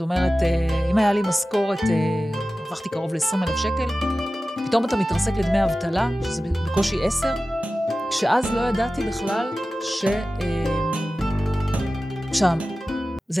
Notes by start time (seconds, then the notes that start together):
0.15 C2 C4 E4
0.45 G4
0.69 B4 C5 E5
0.99 B4
1.24 A4 B4 C5 E5
1.54 G4
1.76 A4 B4
1.82 A1 A3
2.33 G4 A4 C5
2.38 C5
2.49 C5
2.57 C5
2.65 C5
2.71 C5
2.80 C5
2.91 G4 A4 C5
3.22 A4
3.33 B4
3.47 D2 D3 C5
3.89 D5
4.01 C4 D4 F4 D5
4.10 D5
4.19 D5
4.26 D5
4.34 D5
4.42 D5
4.48 D5
4.56 C4 D4 F4 B4
4.89 A4
5.11 G1 G3 G4
5.43 E4
5.65 F4 G4 B4
5.96 B1 G4
6.20 D2 F4 G4 B4
6.24 B4
6.50 E2
6.55 B4
6.67 C5
6.76 E1 E3, riq
6.83 D5
7.22 E5
7.32 D4 E4 G4 E5
7.63 riq
7.87 D4 E4 G4 C5
8.19 B4
8.43 F1 F3 A4, riq
8.74 F4
8.97 E4 F4 G4 A4
9.19 B4
9.27 A4, riq
9.51 E4 F4 A4
9.57 C5
9.63 C5
9.71 C5
9.81 C5
9.87 C5
9.93 C5
10.01 C5
10.06 G1 G3, riq
10.12 F4
10.41 G4
10.64 D4 G4 C5
10.93 B4, riq
11.19 G1 G3 A4
11.30 A4
11.39 A4
11.46 A4
11.54 A4
11.60 A4
11.68 A4
11.74 C2 C3, riq
11.79 G4
11.86 G4
11.94 G4
12.02 G4
12.10 G4
12.16 G4
12.22 G4
12.28 B3 C4 E4 G4
12.34 G4
12.43 G4
12.51 G4
12.60 G4, riq
12.69 G4
12.76 G4
12.81 C5
12.87 D2 B3 C4 E4 B4